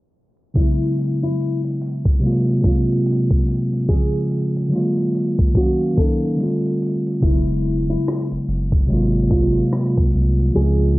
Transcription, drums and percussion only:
0.55 kick loud
0.55 closed hi-hat medium
0.81 closed hi-hat soft
0.99 closed hi-hat soft
1.23 closed hi-hat soft
1.41 closed hi-hat medium
1.64 closed hi-hat soft
1.82 closed hi-hat medium
2.05 kick medium
2.05 closed hi-hat soft
2.23 closed hi-hat medium
2.49 closed hi-hat soft
2.64 kick medium
2.64 closed hi-hat medium
2.90 closed hi-hat soft
3.06 closed hi-hat medium
3.31 kick medium
3.31 closed hi-hat soft
3.48 closed hi-hat medium
3.73 closed hi-hat soft
3.89 kick loud
3.89 closed hi-hat medium
4.13 closed hi-hat soft
4.31 closed hi-hat medium
4.56 closed hi-hat soft
4.73 closed hi-hat medium
4.97 closed hi-hat soft
5.15 closed hi-hat medium
5.39 kick medium
5.39 closed hi-hat soft
5.55 kick medium
5.55 closed hi-hat medium
5.82 closed hi-hat soft
5.97 kick medium
5.97 closed hi-hat medium
6.24 closed hi-hat soft
6.40 closed hi-hat medium
6.66 closed hi-hat soft
6.82 closed hi-hat medium
7.07 closed hi-hat soft
7.22 kick loud
7.22 closed hi-hat medium
7.48 closed hi-hat soft
7.66 closed hi-hat medium
7.90 closed hi-hat soft
8.07 cross-stick medium
8.07 closed hi-hat medium
8.31 closed hi-hat soft
8.49 closed hi-hat medium
8.72 kick medium
8.72 closed hi-hat soft
8.90 closed hi-hat medium
9.15 closed hi-hat soft
9.31 kick medium
9.31 closed hi-hat medium
9.57 closed hi-hat soft
9.73 cross-stick medium
9.73 closed hi-hat medium
9.97 kick medium
9.97 closed hi-hat soft
10.15 closed hi-hat medium
10.39 closed hi-hat medium
10.56 closed hi-hat medium
10.80 closed hi-hat soft

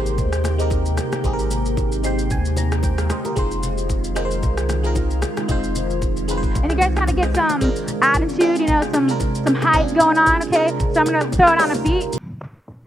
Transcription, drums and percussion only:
0.06 shaker soft
0.18 kick loud
0.18 low conga medium
0.18 shaker medium
0.33 cross-stick medium
0.33 shaker medium
0.44 cross-stick medium
0.44 low bongo medium
0.44 shaker loud
0.59 shaker soft
0.70 kick medium
0.70 high bongo medium
0.70 shaker medium
0.86 shaker medium
0.97 cross-stick medium
0.97 high bongo soft
0.97 low bongo medium
0.97 shaker medium
1.12 cross-stick medium
1.12 low bongo medium
1.12 shaker medium
1.24 kick loud
1.24 low conga medium
1.24 shaker medium
1.39 shaker soft
1.51 low conga medium
1.51 shaker loud
1.66 shaker medium
1.77 kick medium
1.77 high bongo medium
1.77 shaker medium
1.92 shaker medium
2.04 shaker medium
2.19 shaker soft
2.31 kick loud
2.31 low conga medium
2.31 shaker medium
2.45 shaker medium
2.56 low bongo medium
2.56 shaker medium
2.72 cross-stick loud
2.72 shaker medium
2.83 kick loud
2.83 high bongo medium
2.83 shaker medium
2.98 cross-stick medium
2.98 shaker medium
3.10 cross-stick loud
3.10 high bongo soft
3.10 low bongo medium
3.10 shaker medium
3.25 low bongo medium
3.25 shaker medium
3.36 kick loud
3.36 low conga medium
3.36 shaker medium
3.51 shaker soft
3.63 low conga medium
3.63 shaker loud
3.78 shaker medium
3.89 kick medium
3.89 high bongo medium
3.89 shaker medium
4.04 shaker medium
4.16 cross-stick loud
4.16 shaker medium
4.31 shaker medium
4.43 kick loud
4.43 low conga medium
4.43 shaker medium
4.57 cross-stick medium
4.57 shaker medium
4.69 cross-stick medium
4.69 low bongo medium
4.69 shaker medium
4.84 shaker soft
4.95 kick medium
4.95 high bongo medium
4.95 shaker medium
5.10 shaker medium
5.22 cross-stick loud
5.22 high bongo soft
5.22 low bongo medium
5.22 shaker medium
5.37 cross-stick medium
5.37 low bongo medium
5.37 shaker medium
5.49 kick loud
5.49 low conga medium
5.49 shaker medium
5.64 shaker soft
5.75 low conga medium
5.75 shaker loud
5.90 shaker medium
6.02 kick medium
6.02 high bongo medium
6.02 shaker medium
6.17 shaker medium
6.29 shaker medium
6.43 kick loud
6.43 shaker soft
6.55 kick loud
6.55 low conga medium
6.55 shaker medium
6.70 cross-stick medium
6.70 shaker medium
6.81 low bongo medium
6.81 shaker medium
6.96 cross-stick loud
6.96 shaker medium
7.07 kick loud
7.07 high bongo medium
7.07 shaker medium
7.23 cross-stick loud
7.23 shaker medium
7.35 cross-stick medium
7.35 high bongo soft
7.35 low bongo medium
7.35 shaker medium
7.49 low bongo medium
7.49 shaker medium
7.61 kick loud
7.61 low conga medium
7.61 shaker medium
7.76 shaker soft
7.88 low conga medium
7.88 shaker loud
8.03 shaker medium
8.14 kick medium
8.14 high bongo medium
8.14 shaker medium
8.29 shaker medium
8.41 cross-stick medium
8.41 shaker medium
8.56 shaker medium
8.68 kick loud
8.68 low conga medium
8.68 shaker medium
8.82 cross-stick medium
8.82 shaker medium
8.93 cross-stick loud
8.93 low bongo medium
8.93 shaker medium
9.09 shaker soft
9.20 kick medium
9.20 high bongo medium
9.20 shaker medium
9.35 shaker medium
9.47 cross-stick loud
9.47 high bongo soft
9.47 low bongo medium
9.47 shaker medium
9.62 cross-stick medium
9.62 low bongo medium
9.62 shaker medium
9.74 kick loud
9.74 low conga medium
9.74 shaker medium
9.88 shaker soft
10.00 low conga medium
10.00 shaker loud
10.15 shaker medium
10.26 kick medium
10.26 high bongo medium
10.26 shaker medium
10.41 shaker medium
10.53 shaker medium
10.68 shaker soft
10.80 kick loud
10.80 low conga medium
10.80 shaker medium
10.94 shaker medium
11.06 low bongo medium
11.06 shaker medium
11.21 cross-stick loud
11.21 shaker medium
11.32 kick loud
11.32 high bongo medium
11.32 shaker medium
11.47 cross-stick loud
11.47 shaker medium
11.59 cross-stick loud
11.59 open hi-hat medium
11.59 high bongo soft
11.59 low bongo medium
11.59 shaker medium
11.74 low bongo medium
11.74 shaker medium
11.86 kick loud
11.86 low conga medium
11.86 shaker medium
12.01 shaker soft
12.13 low conga medium
12.13 shaker medium

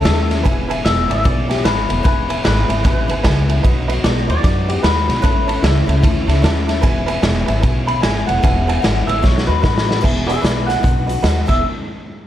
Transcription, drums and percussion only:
0.05 snare loud
0.05 ride medium
0.31 snare soft
0.31 ride medium
0.46 kick loud
0.46 ride medium
0.71 ride medium
0.86 snare loud
0.86 ride medium
1.11 ride medium
1.25 kick loud
1.25 ride medium
1.51 snare soft
1.51 ride medium
1.65 snare loud
1.65 ride loud
1.90 ride medium
2.05 kick loud
2.05 ride medium
2.30 ride medium
2.45 snare loud
2.45 ride medium
2.70 ride medium
2.85 kick loud
2.85 snare soft
2.85 ride medium
3.09 ride medium
3.24 kick medium
3.24 snare loud
3.24 ride medium
3.49 ride medium
3.65 kick loud
3.65 ride medium
3.89 ride medium
4.04 snare loud
4.04 ride medium
4.30 ride medium
4.44 kick loud
4.44 snare soft
4.44 ride medium
4.70 ride medium
4.84 snare loud
4.84 ride medium
5.10 snare soft
5.10 ride medium
5.24 kick loud
5.24 ride medium
5.49 ride medium
5.64 snare loud
5.64 ride medium
5.89 ride medium
6.04 kick loud
6.04 ride loud
6.29 snare soft
6.29 ride medium
6.44 snare loud
6.44 ride medium
6.69 snare soft
6.69 ride medium
6.83 kick loud
6.83 ride medium
7.08 ride medium
7.23 snare loud
7.23 ride medium
7.48 ride medium
7.63 kick loud
7.63 ride medium
7.88 ride medium
8.03 snare loud
8.03 ride loud
8.29 ride medium
8.44 kick loud
8.44 ride medium
8.69 ride medium
8.84 snare loud
8.84 ride medium
9.09 ride medium
9.24 kick loud
9.24 snare medium
9.38 snare medium
9.64 kick medium
9.64 snare medium
9.78 snare loud
9.91 snare loud
10.04 kick loud
10.04 crash loud
10.29 closed hi-hat medium
10.45 snare loud
10.45 closed hi-hat medium
10.70 snare soft
10.70 closed hi-hat medium
10.84 kick loud
10.84 closed hi-hat medium
11.09 closed hi-hat medium
11.24 snare loud
11.24 closed hi-hat medium
11.49 kick loud
11.49 crash medium

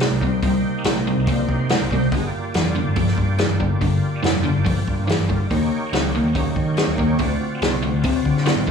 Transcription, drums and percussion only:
0.00 snare loud
0.00 open hi-hat soft
0.21 kick medium
0.42 kick loud
0.42 open hi-hat soft
0.84 snare loud
0.84 open hi-hat medium
1.27 kick loud
1.27 open hi-hat medium
1.49 kick medium
1.69 snare loud
1.69 open hi-hat soft
1.91 kick medium
2.12 kick loud
2.12 open hi-hat soft
2.54 snare loud
2.54 open hi-hat soft
2.96 kick loud
2.96 open hi-hat soft
3.08 snare soft
3.18 kick medium
3.38 snare loud
3.38 open hi-hat soft
3.60 kick medium
3.81 kick medium
3.81 open hi-hat soft
4.24 snare loud
4.24 open hi-hat soft
4.66 kick loud
4.66 open hi-hat medium
4.88 kick medium
5.09 snare loud
5.09 open hi-hat soft
5.30 kick medium
5.51 kick medium
5.51 open hi-hat soft
5.93 snare loud
5.93 open hi-hat soft
6.35 kick loud
6.35 open hi-hat soft
6.56 kick medium
6.77 snare loud
6.77 open hi-hat soft
6.98 kick medium
7.19 kick medium
7.19 open hi-hat soft
7.62 snare loud
7.62 open hi-hat soft
8.03 kick loud
8.03 open hi-hat medium
8.25 kick medium
8.37 snare soft
8.46 snare loud
8.46 open hi-hat soft

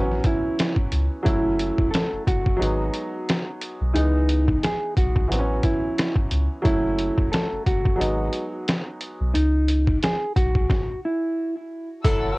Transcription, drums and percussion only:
0.11 snare soft
0.24 kick medium
0.24 closed hi-hat medium
0.59 snare loud
0.59 closed hi-hat medium
0.76 kick medium
0.92 closed hi-hat medium
1.26 kick loud
1.26 closed hi-hat loud
1.59 closed hi-hat medium
1.78 kick medium
1.94 snare loud
1.94 snare medium
1.94 closed hi-hat medium
2.27 kick medium
2.27 closed hi-hat medium
2.46 kick medium
2.62 closed hi-hat loud
2.94 closed hi-hat medium
3.29 snare loud
3.29 closed hi-hat medium
3.62 closed hi-hat medium
3.96 closed hi-hat loud
4.29 closed hi-hat medium
4.48 kick medium
4.63 snare loud
4.63 snare medium
4.63 closed hi-hat medium
4.97 kick medium
4.97 closed hi-hat medium
5.16 kick medium
5.32 closed hi-hat loud
5.63 kick medium
5.63 closed hi-hat medium
5.98 snare loud
5.98 closed hi-hat medium
6.16 kick medium
6.31 closed hi-hat medium
6.65 kick loud
6.65 closed hi-hat medium
6.99 closed hi-hat medium
7.18 kick medium
7.33 snare loud
7.33 snare medium
7.33 closed hi-hat medium
7.66 kick medium
7.66 closed hi-hat medium
7.85 kick medium
8.01 closed hi-hat medium
8.33 closed hi-hat medium
8.68 snare loud
8.68 closed hi-hat medium
9.01 closed hi-hat medium
9.35 closed hi-hat loud
9.68 closed hi-hat medium
9.87 kick medium
10.03 snare loud
10.03 snare medium
10.03 closed hi-hat medium
10.36 kick medium
10.36 closed hi-hat medium
10.55 kick medium
10.70 kick loud
10.70 snare medium
12.04 kick loud
12.04 closed hi-hat loud
12.04 sleigh bells medium

